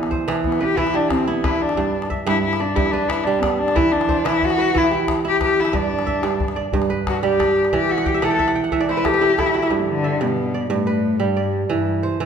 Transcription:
Already playing: kora E3 B4 D5
0.03 calabash click
0.11 kora C5, calabash thump
0.28 kora E3, calabash click
0.37 calabash click
0.44 cello B3, calabash thump, calabash click
0.52 calabash click
0.60 cello G4, kora B4, calabash click
0.77 kora E3, cello E4, calabash thump
0.87 calabash click
0.94 cello D4, kora G4
1.03 calabash click
1.10 cello C4, calabash thump, calabash click
1.19 calabash click
1.27 cello B3, kora E4, calabash click
1.44 cello E4, kora B4, calabash thump, calabash click
1.61 cello D4, calabash click
1.69 calabash click
1.77 kora G2, calabash thump
2.02 calabash click
2.10 kora E5, calabash thump
2.27 kora G2, cello E4, calabash click
2.44 cello E4
2.53 calabash click
2.60 cello D4, kora D5
2.75 kora G2, cello E4, calabash thump, calabash click
2.86 calabash click
2.92 cello D4, kora B4
3.02 calabash click
3.09 cello E4, calabash click
3.24 kora G3, cello D4
3.41 cello B3, kora D5, calabash thump, calabash click
3.59 cello D4
3.68 calabash click
3.75 kora E3, cello E4, calabash thump
3.92 cello D4
4.01 calabash click
4.09 kora C5, calabash thump
4.25 kora E3, cello E4, calabash click
4.42 cello F#4, calabash thump
4.50 calabash click
4.58 kora B4
4.75 kora E3, cello E4, calabash thump, calabash click
4.84 calabash click
4.91 kora G4
5.01 calabash click
5.08 calabash thump, calabash click
5.25 kora E4, cello G4
5.41 cello G4, kora B4, calabash thump, calabash click
5.60 cello E4
5.65 calabash click
5.73 kora G2, cello D4, calabash thump
5.99 calabash click
6.07 kora E5, calabash thump
6.23 kora G2, calabash click
6.40 calabash thump
6.48 calabash click
6.56 kora D5
6.73 kora G2, calabash thump, calabash click
6.82 calabash click
6.90 kora B4
6.99 calabash click
7.07 cello F#4, calabash thump, calabash click
7.23 kora G3, cello G4
7.39 kora D5, calabash thump, calabash click
7.65 calabash click
7.73 kora E3, cello G4, calabash thump, calabash click
7.81 calabash click
7.89 cello F#4, kora E5
7.98 kora F#5, calabash click
8.06 cello G4, kora G5, calabash thump, calabash click
8.14 kora E5
8.22 kora E3 F#5, cello A4, calabash click
8.31 kora G5
8.39 kora E5, calabash thump, calabash click
8.47 kora F#5, calabash click
8.55 kora G5
8.64 kora F#5, calabash click
8.72 kora E3 E5, calabash thump
8.80 kora D5, calabash click
8.89 cello E4, kora C5
8.97 kora B4
9.05 cello G4, kora A4, calabash thump, calabash click
9.14 kora B4
9.21 kora E4 A4
9.29 kora G4
9.38 cello E4, kora A4, calabash thump, calabash click
9.46 kora G4
9.54 kora F#4, calabash click
9.62 kora E4, calabash click
9.70 kora G2
9.81 cello E3
9.89 cello D3
10.04 kora E5
10.21 kora G2, cello B2
10.54 kora D5
10.70 kora G2, cello A2
10.87 kora B4
11.20 cello G2, kora G3
11.37 kora D5
11.70 cello G2, kora E3
12.03 kora C5
12.20 kora E3

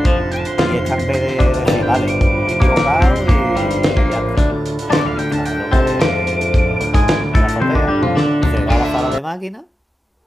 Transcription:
Already playing: tanpura D2 A2 D3, tonewheel organ F4
0.04 picked electric bass F1, clean electric guitar F2 F3, tonewheel organ F3 C4 C5, lead electric guitar A5, kick, closed hi-hat
0.18 picked electric bass F1, clean electric guitar F2
0.32 lead electric guitar A5, closed hi-hat
0.38 tanpura D3
0.45 lead electric guitar C6, closed hi-hat
0.58 picked electric bass F2, clean electric guitar F3 F4, snare, closed hi-hat
0.71 picked electric bass F1, clean electric guitar F2
0.85 picked electric bass F1, clean electric guitar F2, closed hi-hat
0.98 picked electric bass F1, tanpura D2, clean electric guitar F2, closed hi-hat
1.13 lead electric guitar C6, closed hi-hat
1.27 snare
1.39 picked electric bass D2, clean electric guitar D3 D4, kick, closed hi-hat
1.54 closed hi-hat
1.63 picked electric bass G1, clean electric guitar G2 G3, tanpura A2, closed hi-hat
1.68 lead electric guitar A5, snare
1.83 lead electric guitar G5
1.94 lead electric guitar C6, closed hi-hat
2.08 lead electric guitar D6, closed hi-hat
2.21 kick, closed hi-hat
2.26 tanpura D3
2.47 picked electric bass F1, clean electric guitar F2, closed hi-hat
2.60 picked electric bass A#1, clean electric guitar A#2 A#3, kick, closed hi-hat
2.65 lead electric guitar D6
2.76 snare, closed hi-hat
2.87 picked electric bass F1, clean electric guitar F2, tanpura D3
3.00 picked electric bass C2, clean electric guitar C3 C4, kick, closed hi-hat
3.04 lead electric guitar C6
3.15 picked electric bass F1, clean electric guitar F2, closed hi-hat
3.27 picked electric bass A#1, clean electric guitar A#2 A#3, kick, closed hi-hat
3.49 tanpura D2
3.54 picked electric bass G1, clean electric guitar G2 G3, closed hi-hat
3.71 closed hi-hat
3.83 snare, closed hi-hat
3.96 picked electric bass A#1, clean electric guitar A#2 A#3, kick
4.11 tanpura A2, closed hi-hat
4.36 picked electric bass D2, clean electric guitar D3 D4, tonewheel organ A3 D4 F4 A4, kick, closed hi-hat
4.50 picked electric bass D2, clean electric guitar D3
4.66 closed hi-hat
4.75 tanpura D3
4.79 closed hi-hat
4.90 picked electric bass D3, clean electric guitar D4 D5, lead electric guitar D5, snare, closed hi-hat
5.04 picked electric bass D2, clean electric guitar D3, lead electric guitar F5
5.17 picked electric bass D2, clean electric guitar D3, lead electric guitar G5, closed hi-hat
5.32 picked electric bass D2, clean electric guitar D3, lead electric guitar A5, closed hi-hat
5.38 tanpura D3
5.46 lead electric guitar G5, closed hi-hat
5.72 picked electric bass C3, clean electric guitar C4 C5, lead electric guitar A5, kick, closed hi-hat
5.87 closed hi-hat
5.99 tanpura D2, picked electric bass F2, clean electric guitar F3 F4, lead electric guitar D6, snare, closed hi-hat
6.27 closed hi-hat
6.41 closed hi-hat
6.54 kick, closed hi-hat
6.64 tanpura A2
6.80 picked electric bass D2, clean electric guitar D3, closed hi-hat
6.94 picked electric bass G#2, clean electric guitar G#3 G#4, kick, closed hi-hat
7.08 snare, closed hi-hat
7.21 picked electric bass D2, clean electric guitar D3
7.27 tanpura D3
7.34 picked electric bass A2, clean electric guitar A3 A4, kick, closed hi-hat
7.49 closed hi-hat
7.60 picked electric bass C3, clean electric guitar C4 C5, high tom
7.74 picked electric bass D2, clean electric guitar D3 D4, kick
7.87 picked electric bass G2, tanpura D3, clean electric guitar G3 G4
8.01 picked electric bass F2, clean electric guitar F3 F4, mid tom
8.15 picked electric bass D3, clean electric guitar D4 D5, snare
8.42 picked electric bass D2, clean electric guitar D3 D4, floor tom
8.51 tanpura D2
8.57 floor tom
8.68 picked electric bass D2, clean electric guitar D3 A3 D4 F4, tonewheel organ A3 D4 F4 A4, lead electric guitar D5, kick, crash
8.84 lead electric guitar E5
8.98 closed hi-hat
9.10 picked electric bass A1, closed hi-hat

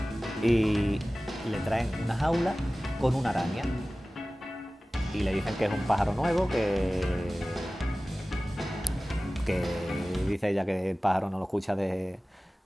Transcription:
Already playing: clean electric guitar C#4
0.00 clean electric guitar G4 B4 E5
0.10 fingered electric bass A2, muted clean electric guitar stroke, closed hi-hat
0.22 clean electric guitar C#4 G4 B4 E5, snare, muted conga
0.36 fingered electric bass A2, closed hi-hat
0.48 fingered electric bass G1, muted clean electric guitar stroke, kick, open hi-hat, low conga
0.63 fingered electric bass A1, muted clean electric guitar stroke, snare, closed hi-hat
0.75 fingered electric bass B1, clean electric guitar C#4 F#4 A4 E5, kick, closed hi-hat, muted conga
0.89 muted clean electric guitar stroke, closed hi-hat, high conga
1.01 muted clean electric guitar stroke, kick, closed hi-hat, high conga
1.15 clean electric guitar C#4 F#4 A4 E5, closed hi-hat
1.28 snare
1.41 muted clean electric guitar stroke, muted fingered electric bass stroke, closed hi-hat
1.53 fingered electric bass F#1, clean electric guitar C#4 F#4 A4 E5, closed hi-hat, low conga
1.67 muted clean electric guitar stroke, closed hi-hat, high conga
1.79 muted clean electric guitar stroke, kick, closed hi-hat, muted conga
1.93 fingered electric bass A1, clean electric guitar C#4 F#4 A4 E5, closed hi-hat, muted conga
2.05 muted clean electric guitar stroke, closed hi-hat, high conga
2.19 fingered electric bass A1, muted clean electric guitar stroke, kick, closed hi-hat
2.33 clean electric guitar C#4 F#4 A4 E5, snare, muted conga
2.47 closed hi-hat
2.59 fingered electric bass B1, muted clean electric guitar stroke, kick, open hi-hat, low conga
2.73 fingered electric bass A1, muted clean electric guitar stroke, snare, closed hi-hat
2.84 clean electric guitar C#4 F#4 A4 E5, kick, closed hi-hat
2.98 fingered electric bass B1, muted clean electric guitar stroke, closed hi-hat, muted conga, high conga
3.11 muted clean electric guitar stroke, closed hi-hat, high conga
3.25 fingered electric bass A1, clean electric guitar C#4 F#4 A4 E5, closed hi-hat
3.37 fingered electric bass E2, snare
3.51 muted clean electric guitar stroke, closed hi-hat
3.63 fingered electric bass B2, clean electric guitar C#4 F#4 A4 E5, kick, closed hi-hat, low conga
3.78 muted clean electric guitar stroke, closed hi-hat, high conga
3.89 muted clean electric guitar stroke
4.05 muted clean electric guitar stroke
4.16 clean electric guitar C#4 F#4 A4 E5
4.30 muted clean electric guitar stroke
4.41 clean electric guitar C#4 F#4 A4 E5
4.68 muted clean electric guitar stroke
4.81 muted clean electric guitar stroke
4.93 fingered electric bass E1, clean electric guitar D4 G#4 C#5 F#5, kick, crash, muted conga
5.08 muted clean electric guitar stroke, closed hi-hat, muted conga, high conga
5.19 muted clean electric guitar stroke, kick, closed hi-hat, high conga
5.33 fingered electric bass G#1, clean electric guitar D4 G#4 C#5 F#5, closed hi-hat
5.45 snare, muted conga
5.59 muted clean electric guitar stroke, muted fingered electric bass stroke, closed hi-hat
5.70 fingered electric bass B1, clean electric guitar D4 G#4 C#5 F#5, open hi-hat, low conga
5.85 muted clean electric guitar stroke, closed hi-hat, high conga
5.98 fingered electric bass G#1, kick, closed hi-hat, muted conga
6.10 muted clean electric guitar stroke, closed hi-hat
6.23 clean electric guitar D4 G#4 C#5 F#5, closed hi-hat, high conga
6.37 fingered electric bass B1, muted clean electric guitar stroke, kick, closed hi-hat
6.49 clean electric guitar D4 G#4 C#5 F#5, snare, muted conga
6.66 closed hi-hat
6.75 fingered electric bass G#1, muted clean electric guitar stroke, kick, closed hi-hat, low conga
6.90 fingered electric bass F#1, muted clean electric guitar stroke, snare, closed hi-hat
7.02 fingered electric bass E1, clean electric guitar D4 G#4 C#5 F#5, kick, closed hi-hat
7.16 muted clean electric guitar stroke, closed hi-hat, muted conga, high conga
7.28 muted clean electric guitar stroke, closed hi-hat, high conga
7.41 fingered electric bass G#1, clean electric guitar D4 G#4 C#5 F#5, closed hi-hat
7.54 snare, muted conga
7.67 muted fingered electric bass stroke, muted clean electric guitar stroke, closed hi-hat
7.80 fingered electric bass B1, clean electric guitar D4 G#4 C#5 F#5, kick, open hi-hat, low conga
7.94 muted clean electric guitar stroke, closed hi-hat, high conga
8.05 fingered electric bass G#1, muted clean electric guitar stroke, closed hi-hat, muted conga
8.19 muted clean electric guitar stroke, closed hi-hat, muted conga
8.31 clean electric guitar D4 G#4 C#5 F#5, kick, closed hi-hat, high conga
8.45 fingered electric bass G1, muted clean electric guitar stroke, closed hi-hat
8.57 fingered electric bass G#1, clean electric guitar D4 G#4 C#5 F#5, snare, muted conga
8.73 closed hi-hat, muted conga
8.84 fingered electric bass E1, muted clean electric guitar stroke, kick, closed hi-hat, low conga
8.98 muted clean electric guitar stroke, snare, closed hi-hat
9.10 fingered electric bass A1, clean electric guitar C#4 G4 B4 F#5, kick, closed hi-hat, muted conga
9.24 muted clean electric guitar stroke, closed hi-hat, muted conga, high conga
9.36 muted clean electric guitar stroke, kick, closed hi-hat, high conga
9.49 fingered electric bass B1, clean electric guitar C#4 G4 B4 F#5, closed hi-hat
9.63 snare
9.76 muted fingered electric bass stroke, muted clean electric guitar stroke, closed hi-hat, muted conga
9.88 fingered electric bass C#2, clean electric guitar C#4 G4 B4 F#5, open hi-hat, low conga
10.02 muted clean electric guitar stroke, closed hi-hat, high conga
10.15 fingered electric bass B1, muted clean electric guitar stroke, kick, closed hi-hat, muted conga
10.27 muted clean electric guitar stroke, closed hi-hat, muted conga

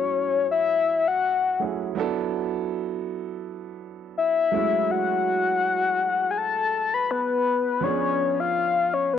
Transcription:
Already playing: grand piano F#3 A3 C#4 E4 G#4, soft synth lead C#5
0.51 soft synth lead E5
1.08 soft synth lead F#5
1.60 grand piano F#3 A3 C#4 E4 G#4
1.95 grand piano F#3 B3 D4 E4
2.00 grand piano A4
4.18 soft synth lead E5
4.52 grand piano F#3 A3 C#4 E4
4.56 grand piano G#3
4.91 soft synth lead F#5
6.31 soft synth lead G#5
6.38 soft synth lead A5
6.94 soft synth lead B5
7.11 soft synth lead B4
7.81 grand piano F3 B3 C#4 D4, soft synth lead C#5
7.85 grand piano G#4
8.40 soft synth lead F5
8.94 soft synth lead C#5
9.13 soft synth lead B4

